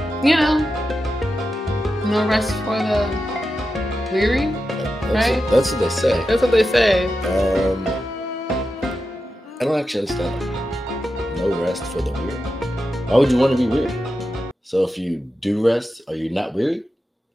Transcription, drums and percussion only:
0.26 cross-stick medium
0.26 ride soft
0.41 kick medium
0.41 ride soft
0.59 kick medium
0.59 ride soft
0.75 cross-stick medium
0.90 ride soft
1.05 kick medium
1.05 cross-stick medium
1.05 ride soft
1.22 kick medium
1.22 ride soft
1.38 cross-stick medium
1.53 ride soft
1.67 kick medium
1.67 ride soft
1.85 kick medium
1.85 cross-stick medium
1.85 ride soft
2.16 cross-stick medium
2.16 ride soft
2.31 kick medium
2.31 ride soft
2.48 kick medium
2.48 cross-stick medium
2.48 ride soft
2.79 cross-stick medium
2.79 ride medium
2.95 kick medium
2.95 ride medium
3.12 kick medium
3.12 ride soft
3.29 cross-stick medium
3.43 ride soft
3.58 kick medium
3.58 cross-stick medium
3.58 ride medium
3.75 kick medium
3.75 ride medium
3.92 cross-stick medium
4.06 ride soft
4.21 kick medium
4.21 ride medium
4.38 kick medium
4.38 cross-stick medium
4.38 ride medium
4.69 cross-stick medium
4.69 ride medium
4.85 kick medium
4.85 ride medium
5.02 kick medium
5.02 cross-stick medium
5.02 ride soft
5.33 cross-stick medium
5.33 ride medium
5.48 kick medium
5.48 ride soft
5.65 kick medium
5.65 ride soft
5.81 cross-stick medium
5.97 ride soft
6.11 kick medium
6.11 cross-stick medium
6.11 ride soft
6.29 kick medium
6.29 ride soft
6.45 cross-stick medium
6.60 ride soft
6.75 kick medium
6.75 ride soft
6.93 kick medium
6.93 cross-stick medium
6.93 ride soft
7.23 cross-stick medium
7.23 ride soft
7.39 kick medium
7.39 ride soft
7.56 kick medium
7.56 snare medium
7.87 kick medium
7.87 snare medium
8.50 kick medium
8.50 snare medium
8.83 kick medium
8.83 snare medium
10.09 kick medium
10.09 crash medium
10.25 cross-stick medium
10.25 closed hi-hat soft
10.40 closed hi-hat soft
10.55 kick medium
10.55 cross-stick medium
10.72 kick medium
10.72 closed hi-hat medium
10.89 cross-stick medium
11.04 closed hi-hat soft
11.19 kick medium
11.19 cross-stick medium
11.36 kick medium
11.36 closed hi-hat medium
11.52 cross-stick medium
11.67 closed hi-hat soft
11.82 kick medium
11.82 cross-stick medium
11.82 closed hi-hat soft
11.99 kick medium
11.99 closed hi-hat medium
12.15 cross-stick medium
12.15 closed hi-hat soft
12.30 closed hi-hat soft
12.45 kick medium
12.45 cross-stick medium
12.45 closed hi-hat soft
12.62 kick medium
12.62 closed hi-hat medium
12.78 cross-stick medium
12.78 closed hi-hat soft
12.93 closed hi-hat soft
13.08 kick medium
13.08 cross-stick medium
13.25 kick medium
13.25 closed hi-hat medium
13.42 cross-stick medium
13.42 closed hi-hat soft
13.57 closed hi-hat soft
13.71 kick medium
13.71 cross-stick medium
13.89 kick medium
13.89 closed hi-hat medium
14.05 cross-stick medium
14.20 closed hi-hat soft
14.35 kick medium
14.35 cross-stick medium

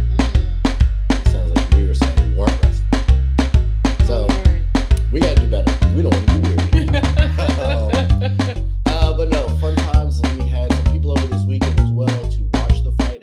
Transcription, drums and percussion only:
0.19 snare loud
0.19 ride medium
0.35 kick medium
0.35 ride medium
0.65 snare loud
0.65 ride medium
0.80 kick loud
0.80 ride medium
1.10 snare loud
1.10 ride soft
1.26 kick medium
1.26 ride medium
1.56 snare loud
1.56 ride medium
1.72 kick loud
1.72 ride medium
2.02 snare loud
2.02 ride medium
2.17 kick medium
2.17 ride medium
2.47 snare loud
2.47 ride medium
2.63 kick loud
2.63 ride medium
2.93 snare loud
2.93 ride medium
3.08 kick medium
3.08 ride medium
3.38 snare loud
3.38 ride medium
3.54 kick loud
3.54 ride medium
3.85 snare loud
3.85 ride medium
4.00 kick loud
4.00 ride medium
4.29 snare loud
4.29 ride medium
4.45 kick loud
4.45 ride medium
4.75 snare loud
4.75 ride medium
4.91 kick medium
4.91 ride medium
5.21 snare loud
5.21 ride medium
5.37 kick loud
5.37 ride medium
5.67 snare loud
5.67 ride medium
5.82 kick medium
5.82 ride medium
6.12 snare loud
6.12 ride medium
6.28 kick loud
6.28 snare medium
6.43 snare medium
6.58 snare medium
6.73 kick medium
6.73 mid tom medium
6.88 floor tom loud
7.03 snare medium
7.18 kick loud
7.18 crash medium
7.49 snare loud
7.49 closed hi-hat medium
7.64 closed hi-hat medium
7.93 snare medium
7.93 closed hi-hat medium
8.09 kick loud
8.09 closed hi-hat medium
8.39 snare medium
8.39 closed hi-hat medium
8.56 closed hi-hat medium
8.86 snare loud
8.86 closed hi-hat medium
9.02 kick medium
9.02 closed hi-hat medium
9.32 snare medium
9.32 closed hi-hat medium
9.48 closed hi-hat medium
9.77 snare medium
9.77 closed hi-hat medium
9.93 kick loud
9.93 closed hi-hat medium
10.24 snare medium
10.24 closed hi-hat medium
10.40 closed hi-hat medium
10.70 snare loud
10.70 closed hi-hat medium
10.86 kick medium
10.86 closed hi-hat medium
11.16 snare medium
11.16 closed hi-hat medium
11.32 closed hi-hat medium
11.61 snare medium
11.61 closed hi-hat medium
11.77 kick loud
11.77 closed hi-hat medium
12.07 snare medium
12.07 closed hi-hat medium
12.24 closed hi-hat medium
12.53 snare medium
12.53 closed hi-hat medium
12.69 kick loud
12.69 closed hi-hat medium
12.99 snare medium
12.99 closed hi-hat medium

